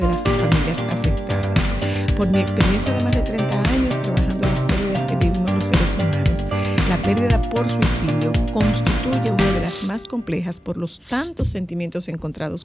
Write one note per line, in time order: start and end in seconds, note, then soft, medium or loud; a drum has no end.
0.00 0.11 A#1 medium
0.00 0.23 A#2 medium
0.00 0.23 A#3 medium
0.00 0.23 D4 medium
0.00 0.16 F4 medium
0.00 0.23 F4 medium
0.00 0.23 D5 loud
0.00 kick loud
0.00 closed hi-hat medium
0.13 closed hi-hat soft
0.25 0.37 A#2 medium
0.25 0.36 A#2 medium
0.25 0.36 A#3 medium
0.25 0.36 D4 medium
0.25 0.36 F4 medium
0.25 0.46 G4 medium
0.25 0.36 D5 medium
0.25 kick medium
0.25 snare medium
0.25 closed hi-hat soft
0.38 0.50 A#2 medium
0.38 0.75 A#2 medium
0.38 0.75 A#3 medium
0.38 0.75 D4 medium
0.38 0.75 F4 medium
0.38 0.75 D5 loud
0.38 closed hi-hat soft
0.52 0.63 A#1 medium
0.52 kick loud
0.52 snare loud
0.52 closed hi-hat medium
0.65 closed hi-hat soft
0.77 1.27 G2 medium
0.77 0.89 A#2 medium
0.77 1.27 A#3 medium
0.77 1.27 D4 medium
0.77 1.27 G4 medium
0.77 1.27 D5 medium
0.77 closed hi-hat medium
0.91 1.02 A#2 medium
0.91 closed hi-hat soft
1.04 1.15 G1 loud
1.04 kick loud
1.04 closed hi-hat medium
1.17 closed hi-hat soft
1.29 1.41 G2 loud
1.29 1.79 G2 medium
1.29 1.79 A#3 medium
1.29 1.79 D4 medium
1.29 1.79 G4 medium
1.29 1.79 D5 medium
1.29 closed hi-hat medium
1.43 1.54 G2 medium
1.43 closed hi-hat soft
1.56 1.78 G1 medium
1.56 kick loud
1.56 snare loud
1.56 closed hi-hat medium
1.69 closed hi-hat soft
1.82 1.93 G2 medium
1.82 2.31 G2 medium
1.82 2.31 A#3 medium
1.82 2.31 D4 medium
1.82 2.31 G4 medium
1.82 2.31 D5 loud
1.82 closed hi-hat medium
1.95 2.06 G2 medium
1.95 closed hi-hat soft
2.08 2.31 G1 medium
2.08 kick loud
2.08 closed hi-hat medium
2.21 closed hi-hat soft
2.34 2.46 G2 loud
2.34 2.83 G2 medium
2.34 2.83 A#3 medium
2.34 2.83 D4 medium
2.34 2.83 G4 medium
2.34 2.83 D5 loud
2.48 2.59 G2 medium
2.48 closed hi-hat soft
2.60 2.83 G1 medium
2.60 kick loud
2.60 snare loud
2.60 closed hi-hat medium
2.74 closed hi-hat soft
2.86 2.98 G2 medium
2.86 3.36 C3 medium
2.86 3.36 C4 medium
2.86 3.36 D#4 medium
2.86 3.36 G4 medium
2.86 3.36 D#5 loud
2.86 closed hi-hat medium
3.00 3.11 G2 medium
3.00 closed hi-hat soft
3.13 3.24 C2 loud
3.13 kick loud
3.13 closed hi-hat medium
3.26 closed hi-hat soft
3.38 3.50 C3 loud
3.38 3.88 C3 medium
3.38 3.88 C4 medium
3.38 3.88 D#4 medium
3.38 3.88 G4 medium
3.38 3.88 D5 medium
3.38 closed hi-hat medium
3.52 3.63 C3 medium
3.52 closed hi-hat soft
3.65 3.87 C2 medium
3.65 kick loud
3.65 snare loud
3.65 closed hi-hat medium
3.78 closed hi-hat soft
3.90 4.02 C3 medium
3.90 4.40 C3 medium
3.90 4.40 C4 medium
3.90 4.40 D#4 medium
3.90 4.40 G4 medium
3.90 4.40 D5 medium
3.90 closed hi-hat medium
4.04 4.15 C3 medium
4.04 closed hi-hat soft
4.17 4.28 C2 medium
4.17 kick loud
4.17 closed hi-hat medium
4.30 closed hi-hat soft
4.43 4.54 C3 medium
4.43 4.92 C3 medium
4.43 4.92 C4 medium
4.43 4.92 D#4 medium
4.43 4.92 G4 medium
4.43 4.92 D5 loud
4.43 kick medium
4.43 snare medium
4.56 4.67 C3 medium
4.56 closed hi-hat soft
4.69 4.80 C2 medium
4.69 kick loud
4.69 snare loud
4.69 closed hi-hat medium
4.82 closed hi-hat soft
4.95 5.44 G2 medium
4.95 5.07 C3 medium
4.95 5.44 A#3 medium
4.95 5.44 D4 medium
4.95 5.44 G4 medium
4.95 5.44 F5 loud
4.95 closed hi-hat medium
5.08 5.20 C3 medium
5.08 closed hi-hat soft
5.21 5.33 G1 loud
5.21 kick loud
5.21 closed hi-hat medium
5.34 closed hi-hat soft
5.47 5.59 G2 loud
5.47 5.97 G2 medium
5.47 5.97 A#3 medium
5.47 5.97 D4 medium
5.47 5.97 G4 medium
5.47 5.97 D5 medium
5.47 closed hi-hat medium
5.61 5.72 G2 medium
5.61 closed hi-hat soft
5.74 5.96 G1 medium
5.74 kick loud
5.74 snare loud
5.74 closed hi-hat medium
5.87 closed hi-hat soft
5.99 6.11 G2 medium
5.99 6.49 G2 medium
5.99 6.49 A#3 medium
5.99 6.49 D4 medium
5.99 6.49 G4 medium
5.99 6.49 D5 medium
5.99 closed hi-hat medium
6.13 6.24 G2 medium
6.13 closed hi-hat soft
6.26 6.48 G1 medium
6.26 kick loud
6.26 closed hi-hat medium
6.39 closed hi-hat soft
6.51 6.63 G2 loud
6.51 7.01 G2 medium
6.51 7.01 A#3 medium
6.51 7.01 D4 medium
6.51 7.01 G4 medium
6.51 7.01 D5 loud
6.65 6.76 G2 medium
6.65 closed hi-hat soft
6.78 7.00 G1 medium
6.78 kick loud
6.78 snare loud
6.78 closed hi-hat medium
6.91 closed hi-hat soft
7.04 7.15 G2 medium
7.04 7.53 A#2 medium
7.04 7.53 A#3 medium
7.04 7.53 D4 medium
7.04 7.53 F4 medium
7.04 7.53 F5 medium
7.04 closed hi-hat medium
7.17 7.28 G2 medium
7.17 closed hi-hat soft
7.30 7.41 A#1 loud
7.30 kick loud
7.30 closed hi-hat medium
7.43 closed hi-hat soft
7.56 7.67 A#2 loud
7.56 8.05 A#2 medium
7.56 8.05 A#3 medium
7.56 8.05 D4 medium
7.56 8.05 F4 medium
7.56 8.05 D5 medium
7.56 closed hi-hat medium
7.69 7.80 A#2 medium
7.69 closed hi-hat soft
7.82 8.05 A#1 medium
7.82 kick loud
7.82 snare loud
7.82 closed hi-hat medium
7.95 closed hi-hat soft
8.08 8.20 A#2 medium
8.08 8.57 A#2 medium
8.08 8.57 A#3 medium
8.08 8.57 D4 medium
8.08 8.57 F4 medium
8.08 8.57 D5 medium
8.08 closed hi-hat medium
8.21 8.33 A#2 medium
8.21 closed hi-hat soft
8.34 8.46 A#1 medium
8.34 kick loud
8.34 closed hi-hat loud
8.48 closed hi-hat soft
8.60 8.72 A#2 medium
8.60 9.10 A#2 medium
8.60 9.10 A#3 medium
8.60 9.10 D4 medium
8.60 9.10 F4 medium
8.60 9.10 D5 loud
8.60 kick medium
8.60 snare medium
8.60 closed hi-hat soft
8.74 8.85 A#2 medium
8.74 closed hi-hat soft
8.87 8.98 A#1 medium
8.87 kick loud
8.87 snare loud
8.87 closed hi-hat medium
9.00 closed hi-hat soft
9.12 9.62 G2 medium
9.12 9.24 A#2 medium
9.12 9.38 A#3 medium
9.12 9.38 D4 medium
9.12 9.38 G4 medium
9.12 9.62 F5 medium
9.12 closed hi-hat medium
9.26 9.37 A#2 medium
9.26 closed hi-hat soft
9.39 9.63 G1 loud
9.39 9.58 A#3 medium
9.39 9.58 D4 medium
9.39 9.58 G4 medium
9.39 9.58 D5 medium
9.39 snare loud